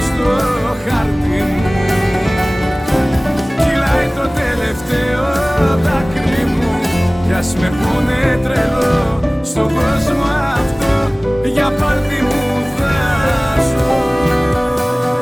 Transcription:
Already playing: C2 F2 F3 A3 C4 E4 A4
0.24 G1 G2 G3 D4 G4 A4 B4, kick, ride
0.58 B3, ride
0.91 G1 D3 B3 D4, snare, ride
1.25 D4, kick, ride
1.58 G1 G2 B3 D4 G4 A4, ride
1.92 B3, ride
2.25 D2 B3 D4 E4 A4, snare, ride
2.43 G4
2.58 D2 D4, ride
2.91 C2 C3 G3 C4 E4 G4 C5, kick, crash
3.25 G3 D4 D5, ride
3.58 C2 E3 E4 E5, snare, ride
3.91 C4 F4 A4 C5, kick, ride
4.24 D2 D3 F3 F4, ride
4.56 B3 F4 B4, ride
4.91 A1 A3 D4 A4, snare, ride
5.24 D2 F4, ride
5.57 E2 E3 G3 A3 C4 A4, kick, ride
5.61 G4
5.90 G3 C4 C5, ride
6.23 E2 E3 A3 C4 A4, snare, ride
6.57 C4, kick, ride
6.90 F2 C4 F4, ride
7.24 A3, ride
7.56 C2 F3 C4 D4 A4, snare, ride
7.90 C2 A3 D4 A4, ride
8.23 C2 C3 G3 C4 E4 G4 C5, kick, ride
8.56 B3 E4 B4 E5, ride
8.89 C2 E3 B3, snare, ride
9.23 C4 D4 D5, kick, ride
9.55 D2 D3 F3 E4 A4 E5, ride
9.88 D4, ride
10.07 D4 F4 D5
10.22 A1 A3 A4, snare, ride
10.56 A1 C4 E4 G4 C5, ride
10.89 G1 G2 G4, kick, ride
11.22 G3 B3 B4, ride
11.54 G1 D3 C4 D4 D5, snare, ride
11.89 C4 C5, kick, ride
12.21 G1 G2 B3 D4 G4 B4, ride
12.56 B3, ride
12.88 D2 D3 D4 G4, snare, ride
13.21 B1 C4 D4 C5, ride
13.55 C2 C3 E3 E4 G4 B4 E5, kick, ride
13.90 B3 G4 E5 G5, ride
14.22 C#2 E3 B3, snare, ride

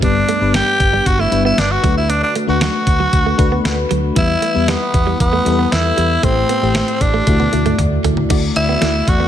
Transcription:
0.02 G1 G2 G3 B3 D4 B4, kick, closed hi-hat
0.16 muted clean electric guitar stroke
0.29 A3, closed hi-hat
0.41 G1 G3 B3 D4 B4
0.54 G3 G4, snare, closed hi-hat
0.80 G1, muted clean electric guitar stroke, kick, closed hi-hat
0.93 G3
1.06 G1 F#4, kick, closed hi-hat
1.19 A3 E4
1.31 G1 G3 B3 D4 B4, muted clean electric guitar stroke, closed hi-hat
1.45 B3 E4
1.58 G1 D4, snare, closed hi-hat
1.71 F#4
1.83 D2 D3 F#3 A3 D4 F#4 B4, kick, closed hi-hat
1.97 E4
2.09 D4, closed hi-hat
2.23 D4, muted clean electric guitar stroke
2.35 A3, closed hi-hat
2.47 D2 A3 D4 F#4 B4
2.61 F#3 F#4, snare, closed hi-hat
2.87 D2, muted clean electric guitar stroke, kick, closed hi-hat
3.00 F#3
3.13 D2, kick, closed hi-hat
3.26 A3
3.38 D2 A3 D4 F#4 B4 F#5, muted clean electric guitar stroke, kick, closed hi-hat
3.52 B3
3.64 D2 B5, snare, closed hi-hat
3.91 D2 F#3, closed hi-hat
4.16 E2 E3 G3 B3 E4 B4, kick, closed hi-hat
4.29 muted clean electric guitar stroke
4.42 A3, closed hi-hat
4.54 E2 G3 B3 E4 B4
4.68 G3 B3, snare, closed hi-hat
4.94 E2, muted clean electric guitar stroke, kick, closed hi-hat
5.07 G3
5.20 E2 B3, kick, closed hi-hat
5.33 A3
5.45 E2 G3 B3 E4 A4, muted clean electric guitar stroke, closed hi-hat
5.52 B4
5.59 B3
5.72 E2 E4, snare, closed hi-hat
5.97 E2 G3, closed hi-hat
6.23 A1 A2 A3 C4 E4 G4 C5, kick, closed hi-hat
6.37 muted clean electric guitar stroke
6.49 B3, closed hi-hat
6.62 A1 A3 E4 G4 C5
6.75 A3, snare, closed hi-hat
6.88 closed hi-hat
7.01 A1 D4, muted clean electric guitar stroke, kick, closed hi-hat
7.14 A3
7.27 D2 D3 A3 E4 F#4 D5, kick, closed hi-hat, high tom
7.40 B3, high tom
7.52 D2 A3 E4 F#4 D5, muted clean electric guitar stroke, closed hi-hat
7.66 A3, closed hi-hat, mid tom
7.79 D2, closed hi-hat, mid tom
8.04 D2 A3, closed hi-hat, floor tom
8.17 floor tom
8.30 D2 D3 A3 D4 E4 F#4 D5, kick, closed hi-hat, crash
8.56 D2 E4, muted clean electric guitar stroke, closed hi-hat
8.69 B3
8.81 D2 A3 E4 F#4 D5, snare, closed hi-hat
9.07 E2 F#4, muted clean electric guitar stroke, kick, closed hi-hat
9.20 B3

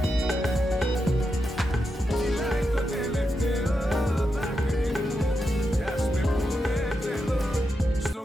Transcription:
0.04 B1 D#3 F#3 B3 D#4 F#4 A#4 D#5, kick, shaker
0.19 shaker
0.29 C#5, cross-stick, shaker
0.44 B1 B3 D#4 A#4, cross-stick, shaker
0.55 kick, shaker
0.71 shaker
0.81 B1 B3 D#4 A#4 B4, cross-stick, shaker
0.96 A#4, shaker
1.07 B2, kick, shaker
1.22 shaker
1.33 B1, shaker
1.48 shaker
1.59 C#2, kick, clap, shaker
1.74 B1, cross-stick, mid tom, shaker
1.85 open hi-hat, shaker
2.00 A#1, shaker
2.09 A#1 C#3 F3 G#3 A#3 C4 C#4 F4 G#4, kick, crash, shaker
2.13 A#4
2.25 shaker
2.37 A#4, shaker
2.51 G#1, cross-stick, shaker
2.62 kick, shaker
2.77 cross-stick, shaker
2.88 G#4, shaker
3.03 shaker
3.14 C#5, kick, shaker
3.29 shaker
3.40 A#1 A#4, shaker
3.55 shaker
3.66 A#1 C5, kick, shaker
3.81 shaker
3.90 C2 C3 D#3 G#3 C4 D#4 G4, cross-stick, shaker
3.95 A#4
4.06 D#2, shaker
4.17 G#4, kick, shaker
4.32 shaker
4.43 A#4, cross-stick, shaker
4.58 C2, cross-stick, shaker
4.69 kick, shaker
4.84 shaker
4.95 G#4, cross-stick, shaker
5.10 shaker
5.21 C5, kick, shaker
5.36 shaker
5.47 A#1 A#4, shaker
5.62 shaker
5.73 G#1 C5, kick, shaker
5.88 cross-stick, shaker
5.98 C2 G#3 C4 D#4 G4 A#4, shaker
6.14 C2, shaker
6.23 C#2 C#3 F3 G#3 C#4 D#4 F4 G#4 C5, kick, shaker
6.28 C5
6.39 shaker
6.50 A#4, shaker
6.65 A#1, cross-stick, shaker
6.76 kick, shaker
6.91 cross-stick, shaker
7.02 G#4, shaker
7.17 shaker
7.28 C5, kick, shaker
7.43 shaker
7.54 C2 A#4, shaker
7.69 shaker
7.80 C2 C5, kick, shaker
7.95 shaker
8.05 C#2, cross-stick, shaker

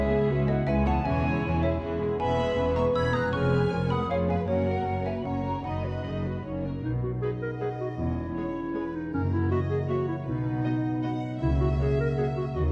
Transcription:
Already playing: C#2 C#3 B3 C#4 E4 G#4 C#5 E5
0.10 B3 E4 G#4
0.28 C#2 G#3 C#4 F#4 B4
0.46 B3 E4 G#4 A4 D#5 F#5
0.67 C#2 G#3 C#4 E4 B4 E5 G#5
0.85 E2 B3 E4 G#4 C#5 F#5 A5
0.92 G#3
0.97 C#4
1.01 E2 C#4 E4 G#4 G#5
1.05 E1 E3 C#4 C#5 E5
1.24 G#3 E4 G#4
1.43 E1 E2 E3 C#4 E4
1.62 G#3 E4 G#4 C#5 E5
1.81 E1 E2 E3 C#4 E4 G#4
2.00 E2 G#3 E4 G#4
2.06 G#3
2.10 C#4
2.15 G#4 B5
2.19 E1 E2 B3 C#4 B4 E5 G#5
2.38 G#3 B3 G#4
2.57 E1 E2 B3 C#4 B4
2.76 G#3 B3 G#4 E5 A#5 C#6
2.94 E1 E2 B3 C#4 B4 B5 E6 G#6
3.13 F2 G#3 B3 G#4 A#5 D#6 F#6
3.20 B3
3.25 C#4
3.29 F1 F3 C#4 G#4
3.33 F2 G#4 C#5 G#5 C#6 F6
3.53 G#3 B3 B4
3.71 F1 F2 F3 C#4 A#4 C#5
3.89 G#3 B3 B4 F#5 B5 D#6
4.09 F1 F2 F3 C#4 G#4 C#5 F5
4.28 F#2 G#3 B3 B4 F5 G#5
4.35 A#3
4.39 C#4
4.43 A#3 C#4 F#4
4.48 F#1 F#2 F#4 A#4 C#5 F#5
4.66 F#3 A#3 A#4
4.85 F#1 F#2 A#3 C#4 C#5
5.04 F#3 A#3 A#4 B4 E5 G#5
5.17 B5
5.24 F#1 F#2 A#3 C#4 C#5 F#5 A#5
5.44 F#2 F#3 A#3 A#4
5.51 B3
5.56 D#4
5.60 D#3 D#4 F#4 F#5
5.64 F#1 F#2 D#5 B5
5.84 F#3 F#4 B4
6.04 F#1 F#2 D#3 D#4 G#4 D#5
6.24 F#2 F#3 F#4 B4
6.31 A#3
6.35 C#4
6.40 F#4 C#5
6.44 F#1 F#2 A#3 C#4 D#4
6.64 F#3 A#3 C#4 A#4
6.84 B1 B2 F#3 D#4
6.93 F#3
7.03 B3 F#4
7.13 D#4
7.22 F#3 D#4 F#4 G#4 B4 D#5
7.32 B4
7.42 A#4 D#5
7.52 F#5
7.60 F#3 D#4 G#4 B4 D#5
7.71 B4
7.80 F#4
7.90 D#4
7.99 E1 E2 E3 C#4 E4
8.09 E3
8.19 G#3
8.27 C#4
8.36 G#3 G#4 C#5
8.46 C#4
8.65 G#5
8.74 G#3 G#4 B4 C#5
8.84 G#4
8.93 C#4 D#4
9.04 G#3
9.13 F#1 F#2 A#3 C#4 A#4
9.22 C#3
9.32 F#3 E4
9.41 E4
9.50 A#3 F#4 A#4 D#5 E5
9.60 F#4
9.69 G#4 E5
9.79 A#5
9.88 A#3 F#4 C#5 E5
9.98 F#4
10.07 E4 A#4
10.17 E4
10.25 B1 B2 F#3 B3 D#4 B4
10.36 B3
10.45 F#3
10.55 D#4
10.64 B3 F#4 B4 D#5
10.74 F#4
10.84 D#5
10.94 B5
11.02 B3 F#4 D#5 F#5
11.13 F#4
11.23 B4
11.32 D#4
11.41 C#2 C#3 A#3 E4 E5
11.50 F#3
11.60 C#4 F#4
11.70 A#4
11.79 A#3 F#4 G#4 C#5
11.89 C#5
11.98 A#4 A#5
12.08 F#5
12.17 A#3 F#4 G#4 C#5 A#5
12.28 C#5
12.37 F#4
12.47 A#4
12.56 D#2 D#3 F#3 B3 F#4 D#5
12.66 F#3

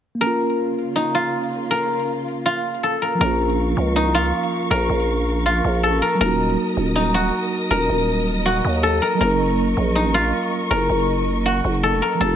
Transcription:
0.15 A#3
0.21 C#3 A#3 C#4 F4 A#4
0.27 F4
0.96 D#4
1.15 F4
1.71 A#4
2.46 F4
2.83 A4
3.02 A#4
3.15 F3 A#3
3.21 A#1 C#4 A#4 F5 C#6
3.27 F4
3.77 C#2
3.96 D#4
4.05 C2
4.15 F4
4.19 C#2
4.71 A#1 A#4
4.89 A#1
5.46 F4
5.64 A#1
5.83 A4
5.93 A1
6.02 A#4
6.15 F#3 A#3
6.21 D#1 D#4 A#4 D#5 D#6
6.27 F#4
6.77 D#1
6.96 D#4
7.14 F#4
7.71 D#1 A#4
7.89 D#1
8.46 F#4
8.65 D#2
8.83 A4
9.02 A#4
9.15 F#3 A#3
9.21 F#1 C#4 A#4 C#6
9.27 A#4
9.77 A#1
9.95 D#4
10.05 A1
10.14 F4
10.19 A#1
10.71 F#1 A#4
10.90 F#1
11.46 F#4
11.65 F#1
11.83 A4
11.93 F1
12.02 A#4
12.15 F3 A3
12.21 F1 C4 A4 F5 C6
12.27 F4

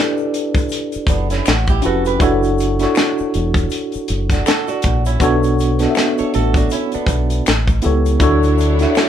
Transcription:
Already playing: D4 E4 G4 A4 B4 D5
0.17 shaker
0.34 closed hi-hat
0.55 kick, closed hi-hat, shaker
0.69 closed hi-hat, shaker
0.92 muted fingered electric bass stroke, closed hi-hat, shaker
1.07 F#1 B3 D4, kick, closed hi-hat, shaker
1.30 C#4 E4, snare, closed hi-hat, shaker
1.46 A1 F#4, finger snap, snare, closed hi-hat, shaker
1.67 E4 G4, kick, shaker
1.82 F1 C#4 E4 F#4 G4 A4, closed hi-hat, shaker
1.86 F#4 B4
2.05 G4 B4, closed hi-hat, shaker
2.19 F#1 D4 E4 F#4 A4, kick, closed hi-hat, shaker
2.23 C#5
2.43 closed hi-hat, shaker
2.58 closed hi-hat, shaker
2.79 D4 E4 F#4 A4, snare, closed hi-hat, shaker
2.83 C#5
2.95 finger snap, snare, closed hi-hat, shaker
3.18 muted fingered electric bass stroke, shaker
3.34 E1, closed hi-hat
3.54 kick, closed hi-hat, shaker
3.70 closed hi-hat, shaker
3.92 muted fingered electric bass stroke, closed hi-hat, shaker
4.08 F#1, closed hi-hat, shaker
4.30 D4 F#4, kick, snare, closed hi-hat, shaker
4.46 F#4 A4, finger snap, snare, closed hi-hat, shaker
4.67 D4 F#4, closed hi-hat, shaker
4.82 A#1, kick, closed hi-hat, shaker
5.05 C#4 E4, closed hi-hat, shaker
5.20 B1 B3 D4 F#4 A4 C#5, kick, closed hi-hat, shaker
5.43 closed hi-hat, shaker
5.59 closed hi-hat, shaker
5.79 B3 D4 F#4 A4, snare, closed hi-hat, shaker
5.84 D#5
5.90 E5
5.95 finger snap, snare, closed hi-hat, shaker
6.18 A4 C#5, muted fingered electric bass stroke, closed hi-hat, shaker
6.34 A1 F#4 A4, closed hi-hat
6.54 D4 F#4, kick, closed hi-hat, shaker
6.70 C#4 E4, closed hi-hat, shaker
6.92 B3 D4, muted fingered electric bass stroke, closed hi-hat, shaker
7.07 B1, kick, closed hi-hat, shaker
7.30 closed hi-hat, shaker
7.46 A1, finger snap, snare, closed hi-hat, shaker
7.67 kick, closed hi-hat, shaker
7.82 C#2 B3 E4 G4 A4, closed hi-hat, shaker
7.86 C#5
8.06 closed hi-hat, shaker
8.19 D2 F#3 D4 E4 F#4 A4 C#5, kick, closed hi-hat, shaker
8.23 C#5
8.43 closed hi-hat, shaker
8.58 closed hi-hat, shaker
8.79 D4 E4 F#4 A4, snare, closed hi-hat, shaker
8.83 E5
8.95 finger snap, snare, closed hi-hat, shaker

